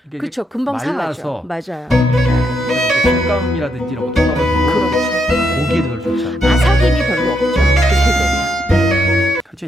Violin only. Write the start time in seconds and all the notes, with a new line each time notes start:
1.91 C#5
2.13 B4
2.18 C#5
2.25 B4
2.69 D#5
2.90 C#5
3.06 B4
4.16 C#5
4.35 B4
4.92 D#5
5.12 D#5
5.29 E5
6.42 F#5
6.62 C#5
6.80 D#5
7.00 C#5
7.17 B4
7.39 B4
7.56 C#5
7.77 F5
7.82 D#5
7.89 F5
8.70 D#5
8.91 C#5
9.36 B4